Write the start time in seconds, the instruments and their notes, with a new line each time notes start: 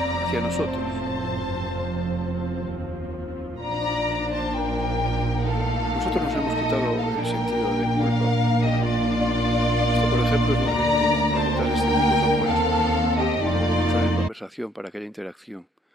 Already playing: double bass section F1, cello section F2, viola section F3 C4, violin section D5 A#5
0.56 violin section A#5
0.63 cello section A2, violin section C5 A5
1.43 cello section G2
1.67 cello section F2
2.64 cello section D#2
3.60 double bass section A#1, cello section A#2, viola section D4, violin section D5 A#5
4.32 violin section C5 A5
4.54 violin section A#4 G5
5.44 viola section A3 D#4, violin section A4 F5
6.32 violin section A4 D#5
6.97 violin section A4 F5
7.17 double bass section A#1, cello section A#2, viola section A#3 D4, violin section A#4 G5
8.00 violin section A#4 F5
8.62 violin section G4 D#5
8.83 violin section F4 D5
10.68 cello section D2, double bass section D2, violin section D5 A#5
11.34 violin section C5 A5
11.55 violin section A#4 G5
12.46 double bass section D#2, cello section D#2, viola section C4, violin section A4 F5
13.17 violin section G4 D#5
13.40 double bass section F1, cello section F2, viola section A3 D#4, violin section F4 D5
14.18 violin section D#4 C5